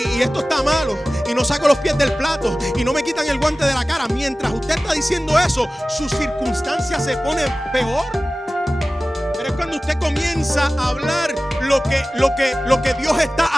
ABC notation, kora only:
X:1
M:4/4
L:1/16
Q:"Swing 16ths" 1/4=89
K:Gm
V:1 name="Kora"
G z F z2 B2 B z g z2 G z F z | z B2 B z g z2 G z F z2 B2 B | z g z2 G z F z2 A2 A z g z2 | G z F z2 A2 A z g z d G z D z |
z B2 B z g z2 G z c3 B2 B |]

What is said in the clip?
y, esto está malo y no saco los pies del plato y no me quitan el guante de la cara. Mientras usted está diciendo eso, su circunstancia se pone peor. Pero es cuando usted comienza a hablar lo que, lo que, lo que Dios está